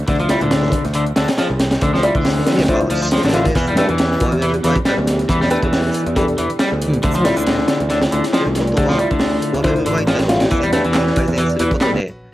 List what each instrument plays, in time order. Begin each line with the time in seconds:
0.08 picked electric bass D2, clean electric guitar D3, kick, closed hi-hat
0.20 clean electric guitar F3, closed hi-hat
0.29 clean electric guitar G3, grand piano E4 F4 D5, snare, closed hi-hat
0.41 picked electric bass D2, clean electric guitar D3, closed hi-hat
0.51 snare, closed hi-hat
0.63 snare
0.72 kick, closed hi-hat
0.85 picked electric bass D2, closed hi-hat
0.94 clean electric guitar D3, closed hi-hat
1.06 closed hi-hat
1.16 picked electric bass D2, clean electric guitar D3, snare, closed hi-hat
1.28 snare, closed hi-hat
1.38 clean electric guitar F3, snare, closed hi-hat
1.50 picked electric bass C2
1.60 snare, closed hi-hat
1.71 snare, closed hi-hat
1.81 picked electric bass D2, clean electric guitar D3, kick, closed hi-hat
1.94 clean electric guitar F3, snare
2.03 clean electric guitar G3, grand piano E4 F4 D5, closed hi-hat
2.15 picked electric bass D2, clean electric guitar D3, kick, closed hi-hat
2.25 snare, closed hi-hat, open hi-hat
2.47 snare, closed hi-hat
2.52 snare, closed hi-hat
2.58 picked electric bass D2, snare, closed hi-hat
2.63 snare, closed hi-hat
2.68 clean electric guitar D3, grand piano E4 F4 C5, kick, closed hi-hat
2.80 closed hi-hat
2.90 picked electric bass D2, clean electric guitar F3, closed hi-hat
3.02 clean electric guitar F3, closed hi-hat
3.11 clean electric guitar F3, snare, closed hi-hat
3.17 snare, closed hi-hat
3.23 picked electric bass A1, clean electric guitar D3, snare, closed hi-hat
3.29 snare, closed hi-hat
3.33 clean electric guitar D3, grand piano E4 F4 F5, snare, closed hi-hat
3.45 kick, closed hi-hat
3.55 picked electric bass E2, clean electric guitar E3, analog synth pad B3 E4 G4 D5, kick, closed hi-hat
3.67 clean electric guitar G3, closed hi-hat
3.76 clean electric guitar A3, grand piano D4 G4 B4, snare, closed hi-hat
3.89 picked electric bass E2, clean electric guitar E3, closed hi-hat
3.98 snare, closed hi-hat
4.11 snare
4.20 kick, closed hi-hat
4.32 picked electric bass E2, closed hi-hat
4.42 clean electric guitar E3, closed hi-hat
4.54 closed hi-hat
4.64 picked electric bass E2, clean electric guitar E3, closed hi-hat
4.76 kick, closed hi-hat
4.85 clean electric guitar G3, snare, closed hi-hat
4.98 picked electric bass D2
5.07 snare, closed hi-hat
5.19 closed hi-hat
5.29 picked electric bass E2, clean electric guitar E3, kick, closed hi-hat
5.41 clean electric guitar G3, snare
5.50 clean electric guitar A3, grand piano D4 G4 B4, closed hi-hat
5.62 picked electric bass E2, clean electric guitar E3, kick, closed hi-hat
5.73 snare, closed hi-hat, open hi-hat
5.94 closed hi-hat
6.06 picked electric bass E2, closed hi-hat
6.16 clean electric guitar E3, grand piano D4 G4 A4, kick, closed hi-hat
6.28 closed hi-hat
6.38 picked electric bass E2, clean electric guitar E3, closed hi-hat
6.50 closed hi-hat
6.59 clean electric guitar G3, snare, closed hi-hat
6.72 picked electric bass D2
6.82 closed hi-hat
6.94 closed hi-hat
7.03 picked electric bass D2, clean electric guitar D3, analog synth pad A3 F4, kick, closed hi-hat
7.15 clean electric guitar F3, closed hi-hat
7.25 clean electric guitar G3, grand piano E4 F4 D5, snare, closed hi-hat
7.36 picked electric bass D2, clean electric guitar D3, closed hi-hat
7.46 snare, closed hi-hat
7.58 snare
7.68 snare, closed hi-hat
7.80 picked electric bass D2, closed hi-hat
7.90 clean electric guitar D3, snare, closed hi-hat
8.01 snare, closed hi-hat
8.12 picked electric bass D2, clean electric guitar D3, closed hi-hat
8.24 snare, closed hi-hat
8.33 clean electric guitar F3, snare, closed hi-hat
8.46 picked electric bass C2
8.55 snare, closed hi-hat
8.67 closed hi-hat
8.77 picked electric bass D2, clean electric guitar D3, kick, closed hi-hat
8.89 clean electric guitar F3, snare
8.98 clean electric guitar G3, grand piano E4 F4 D5, closed hi-hat
9.11 picked electric bass D2, clean electric guitar D3, kick, closed hi-hat
9.20 snare, closed hi-hat, open hi-hat
9.42 closed hi-hat
9.54 picked electric bass D2, closed hi-hat
9.64 clean electric guitar D3, grand piano E4 F4 C5, kick, closed hi-hat
9.76 closed hi-hat
9.86 picked electric bass A1, clean electric guitar D3, closed hi-hat
9.98 closed hi-hat
10.07 clean electric guitar F3, snare, closed hi-hat
10.19 picked electric bass A1, snare, closed hi-hat
10.29 grand piano E4 F4 F5, snare, closed hi-hat
10.40 snare, closed hi-hat
10.51 picked electric bass E2, clean electric guitar E3, analog synth pad B3 G4, kick, closed hi-hat
10.63 clean electric guitar G3, closed hi-hat
10.72 clean electric guitar A3, grand piano D4 G4 B4, snare, closed hi-hat
10.84 picked electric bass E2, clean electric guitar E3, closed hi-hat
10.94 snare, clap, closed hi-hat
11.07 snare
11.16 kick, closed hi-hat
11.28 picked electric bass E2, closed hi-hat
11.38 clean electric guitar E3, closed hi-hat
11.49 closed hi-hat
11.59 picked electric bass E2, clean electric guitar E3, closed hi-hat
11.71 kick, closed hi-hat
11.81 clean electric guitar G3, snare, clap, closed hi-hat
11.93 picked electric bass D2